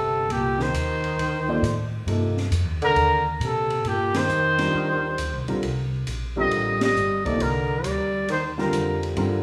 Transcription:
Already playing: G1 C3 A4
0.29 C2 A#2 G4, ride
0.59 D#3 C5, snare
0.73 D#2, hi-hat pedal, ride
1.04 ride
1.17 D2, ride
1.48 F3 A#3 D#4 A4 D5
1.62 A2, hi-hat pedal, ride
2.06 G2 C3 F3 A#3 D#4 A4, ride
2.37 snare
2.51 F2, hi-hat pedal, ride
2.65 D#2
2.81 C2 D3 A#4, ride
2.96 D#2, ride
3.40 A#2 C3, hi-hat pedal, ride
3.44 A4
3.70 ride
3.84 G2 A#2 G4, ride
4.14 D#3 C5, snare, ride
4.28 F2, hi-hat pedal
4.58 G3 C4 D4 F4 A#4, snare, ride
4.73 D#2
5.18 D2, hi-hat pedal, ride
5.33 C2
5.48 A#1 D3 G3 C4 F4 A#4, ride
5.63 C2, ride
6.07 A#1, hi-hat pedal, ride
6.36 D3 G3 C4 F4 A#4 D#5
6.51 A1, ride
6.80 G3 D#5, snare, ride
6.96 G1, hi-hat pedal
7.25 C3 F3 A#3 D#4 A4 D5, kick, ride
7.39 C2 D3 A#4, ride
7.83 D2 G3 D5, hi-hat pedal, ride
8.28 D#2 D#3 C5, ride
8.58 D3 G3 C4 F4 A#4, snare
8.72 F2, hi-hat pedal, ride
9.03 ride
9.16 G2 D3 G3 C4 F4 A#4, ride

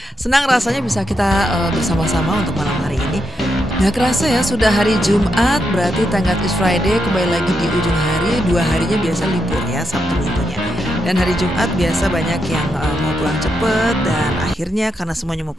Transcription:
0.51 snare
0.70 high tom
0.91 mid tom
1.11 floor tom
1.31 F1 F2 C3 F3, kick, crash
1.71 D#2 D#3 A#3, snare, crash
1.82 F1 F2 C3
1.92 F1 F2 C3, kick
2.03 F1 F2 C3 F3
2.14 kick, crash
2.23 F1 F2 C3
2.31 G#1 G#2 D#3
2.44 F1 F2 C3
2.56 snare, crash
2.65 A#1 A#2 F3
2.76 F1 F2 C3
2.97 F1 F2 C3, kick, crash
3.06 F1 F2 C3
3.38 C2 C3 G3 C4, snare, crash
3.58 F1 F2 C3, kick
3.67 F1 F2 C3
3.79 F1 F2 C3, kick, crash
3.88 muted picked electric bass stroke, muted overdriven electric guitar stroke
3.96 D#2 D#3
4.01 A#3
4.07 F1
4.12 F2 C3
4.20 snare, crash
4.27 A#1 A#2
4.31 F3
4.39 F1 F2 C3
4.50 muted picked electric bass stroke, muted overdriven electric guitar stroke
4.60 A#1 A#2 F3 A#3, kick, crash
5.00 G#1 G#2 D#3, snare, crash
5.11 A#1 A#2 F3
5.22 A#1 A#2 F3, kick
5.30 A#1 A#2 F3 A#3
5.43 kick, crash
5.51 A#1 A#2 F3
5.61 C#2 C#3 G#3
5.72 A#1 A#2 F3
5.84 snare, crash
5.92 D#2 D#3 A#3
6.03 A#1 A#2 F3
6.24 G#1 G#2 D#3 G#3, kick, crash
6.65 snare, crash
6.87 A#1 A#2 F3 A#3, kick
7.07 D#2 D#3 A#3 D#4, crash
7.28 F2 F3 C4 F4
7.48 D#2 D#3 A#3 D#4, snare, crash
7.68 A#1 A#2 F3 A#3
7.88 A#1 A#2 F3 A#3, kick, crash
8.30 G#1 G#2 D#3, snare, crash
8.39 A#1 A#2 F3
8.50 A#1 A#2 F3, kick
8.60 A#1 A#2 F3 A#3
8.71 kick, crash
8.80 A#1 A#2 F3
8.89 C#2 C#3 G#3
9.00 A#1 A#2 F3
9.13 snare, crash
9.21 D#2 D#3 A#3
9.31 A#1 A#2 F3
9.51 A#1 A#2 F3, kick, crash
9.61 A#1 A#2 F3
9.93 F2 F3 C4 F4, snare, crash
10.15 A#1 A#2 F3, kick
10.24 A#1 A#2 F3
10.35 A#1 A#2 F3, kick, crash
10.46 muted picked electric bass stroke, muted overdriven electric guitar stroke
10.56 G#2 G#3 D#4
10.67 A#1 A#2 F3
10.78 snare, crash
10.86 D#2 D#3 A#3
10.96 A#1 A#2 F3
11.07 muted picked electric bass stroke, muted overdriven electric guitar stroke
11.16 F1 F2 C3 F3, kick, crash
11.58 D#2 D#3 A#3, snare, crash
11.69 F1 F2 C3
11.81 F1 F2 C3, kick
11.90 F1 F2 C3 F3
12.02 kick, crash
12.11 F1 F2 C3
12.21 G#1 G#2 D#3
12.32 F1 F2 C3
12.43 snare, crash
12.52 A#1 A#2 F3
12.63 F1 F2 C3
12.82 D#2 D#3 A#3 D#4, kick, crash
13.26 snare, crash
13.46 F1 F2 C3 F3, kick
13.66 A#1 A#2 F3 A#3, snare
13.86 C2 C3 G3 C4, high tom
14.07 A#1 A#2 F3, mid tom
14.12 A#3
14.20 mid tom
14.29 F1 F2 C3 F3, floor tom
14.41 floor tom
14.50 F1 F2

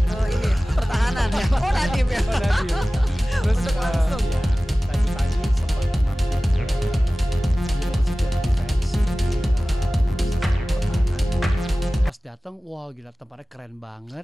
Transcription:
Already playing: F4 G#4 C5 G#5
0.07 F3
0.19 F1 F2
0.32 F2, closed hi-hat
0.44 F2, kick, closed hi-hat
0.57 F2, closed hi-hat
0.69 F1 D#3, kick
0.82 F2, closed hi-hat
0.94 G#3, kick, closed hi-hat
1.07 F3, closed hi-hat
1.19 F1 F2
1.32 G#3, closed hi-hat
1.44 F2, kick, closed hi-hat
1.57 C3, closed hi-hat
1.69 F1 F2
1.82 F3, closed hi-hat
1.94 F2, kick, closed hi-hat
2.07 G2
2.19 F1 F2, open hi-hat
2.32 F2, closed hi-hat
2.44 F2, kick, closed hi-hat
2.57 C3
2.69 F1 D#3, open hi-hat
2.75 F5
2.82 G#2, closed hi-hat
2.94 G2, kick, closed hi-hat
3.07 F2, closed hi-hat
3.19 F1 F2, open hi-hat
3.32 F2, closed hi-hat
3.44 F2, kick, closed hi-hat
3.57 F3
3.69 F1 D#3, open hi-hat
3.82 F3, closed hi-hat
3.94 G2, kick, closed hi-hat
4.07 F3
4.19 F1 F2, open hi-hat
4.32 F2, closed hi-hat
4.44 F2, kick, closed hi-hat
4.57 F2, closed hi-hat
4.69 F1 D#3, kick, open hi-hat
4.82 F2, closed hi-hat
4.94 G#3, kick, closed hi-hat
5.07 F3, open hi-hat
5.19 F1 F2, open hi-hat
5.32 F1, closed hi-hat
5.44 G#2, kick, closed hi-hat
5.57 D#2, closed hi-hat
5.69 F1 D#3, open hi-hat
5.82 F2, closed hi-hat
5.94 F2, kick, closed hi-hat
6.07 G2
6.19 F1 F2, open hi-hat
6.32 F2, closed hi-hat
6.44 F2, kick, closed hi-hat
6.57 C3
6.69 F1 D#3, open hi-hat
6.82 G#2, closed hi-hat
6.94 G2, kick, closed hi-hat
7.07 F2, closed hi-hat
7.19 F1 F2, open hi-hat
7.32 F2, closed hi-hat
7.44 F2, kick, closed hi-hat
7.57 F3
7.69 F1 D#3, open hi-hat
7.82 F3, closed hi-hat
7.94 G2, kick, closed hi-hat
8.07 F3, closed hi-hat
8.19 F1 F2, open hi-hat
8.32 F2, closed hi-hat
8.44 F2, kick, closed hi-hat
8.57 F2, closed hi-hat
8.69 F1 D#3, kick, open hi-hat
8.82 F2, closed hi-hat
8.94 G#3, kick, closed hi-hat
9.07 F3, open hi-hat
9.19 F1 F2, open hi-hat
9.32 F1, closed hi-hat
9.44 G#2, kick, closed hi-hat
9.57 D#2, closed hi-hat
9.69 F1 D#3, open hi-hat
9.82 F2, closed hi-hat
9.94 F2 F3 F4 G#4 C5, kick, closed hi-hat
10.07 G2
10.19 F1 F2 G#3 C4 F4, open hi-hat
10.32 F2, closed hi-hat
10.43 F2, kick, clap, closed hi-hat
10.57 C3
10.69 F1 D#3, open hi-hat
10.75 G#5
10.82 G#2, closed hi-hat
10.94 G2, kick, closed hi-hat
11.07 F2, closed hi-hat
11.19 F1 F2, open hi-hat
11.32 F2, closed hi-hat
11.43 F2, kick, clap, closed hi-hat
11.57 F3
11.69 F1 D#3, open hi-hat
11.82 F3, closed hi-hat
11.94 G2, kick, closed hi-hat

